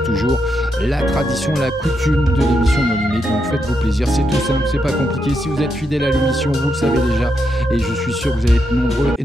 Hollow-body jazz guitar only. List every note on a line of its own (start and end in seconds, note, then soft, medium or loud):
0.99 1.52 G3 medium
0.99 1.53 C#4 medium
0.99 1.53 F4 medium
0.99 1.53 A#4 medium
2.39 2.81 A#3 medium
2.39 2.81 E4 medium
2.39 2.81 G#4 medium
3.24 3.47 F3 medium
3.24 3.47 C4 medium
3.24 3.48 D#4 medium
3.24 3.48 G#4 medium
4.06 4.30 F3 medium
4.06 4.30 C4 medium
4.06 4.30 D#4 medium
4.06 4.30 G#4 medium
4.88 5.51 G#3 medium
4.88 5.51 D4 medium
4.88 5.52 G4 medium
5.57 5.70 G#3 medium
5.57 5.70 D4 medium
5.57 5.70 G4 medium
6.14 6.38 D#3 medium
6.14 6.38 C#4 medium
6.14 6.38 G4 medium
6.14 6.38 C5 medium
6.81 6.95 A#3 medium
6.81 6.95 E4 medium
6.81 6.95 G#4 medium
9.04 9.16 A#3 soft
9.04 9.16 D4 medium
9.04 9.16 G#4 medium
9.04 9.16 B4 medium